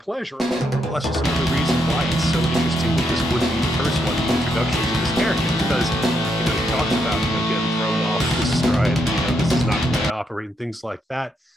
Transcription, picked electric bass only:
1.26 1.45 E1 medium
1.47 1.67 E1 medium
1.69 1.88 E1 loud
1.90 2.10 E1 medium
2.12 2.32 D#2 medium
2.34 2.53 E1 medium
2.56 2.75 E1 medium
2.78 2.97 E1 medium
2.98 3.18 E1 medium
3.20 3.40 E1 medium
3.42 3.62 E1 loud
3.63 3.83 E1 medium
3.85 4.05 D#2 medium
4.07 4.27 E1 medium
4.29 4.49 E1 loud
4.51 4.71 B1 medium
4.73 4.92 A1 medium
4.95 5.14 A1 medium
5.17 5.36 A1 medium
5.38 5.57 A1 medium
5.60 5.79 G2 medium
5.81 6.01 A1 medium
6.04 6.23 A1 medium
6.26 6.45 A1 loud
6.47 6.66 A1 medium
6.69 6.88 A1 medium
6.91 7.10 A1 loud
7.12 7.32 F#1 medium
8.20 8.39 E1 medium
8.42 8.60 E1 medium
8.63 8.82 E1 loud
8.85 9.04 E1 medium
9.07 9.25 B1 medium
9.29 9.47 E1 medium
9.51 9.69 E1 loud
9.72 9.91 E1 medium
9.94 10.10 E1 medium

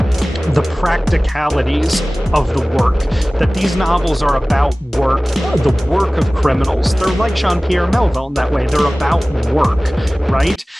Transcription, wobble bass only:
0.00 0.31 C#2 loud
0.33 0.74 D#2 loud
0.76 0.84 D#1 loud
0.86 1.06 D#1 loud
1.07 1.27 D#1 loud
1.50 1.91 C#2 loud
1.93 2.13 D#1 loud
2.14 2.45 D#1 loud
2.47 2.88 D#2 loud
2.90 3.10 D#1 medium
3.12 3.31 F1 loud
3.33 3.74 A#1 loud
3.76 4.17 F#1 loud
4.19 4.38 D#1 loud
4.40 4.48 D#1 medium
4.50 4.70 C#2 medium
4.93 5.34 B1 loud
5.36 5.56 C#2 loud
5.57 5.88 C#2 loud
5.90 6.31 C#2 loud
6.33 6.53 C#2 loud
6.54 6.74 D#2 medium
6.76 7.17 B1 loud
7.19 7.60 C#2 loud
7.61 7.70 C#2 loud
7.72 7.91 C#2 loud
7.93 8.13 C#2 loud
8.36 8.77 B1 medium
8.79 8.99 C#2 medium
9.00 9.31 C#2 loud
9.33 9.74 C#2 loud
9.76 9.95 C#2 loud
9.97 10.17 D#2 medium
10.19 10.49 C#2 loud
10.50 10.56 C#2 loud

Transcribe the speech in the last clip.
the practicalities of the work that these novels are about work the work of criminals they're like jean-pierre melville in that way they're about work right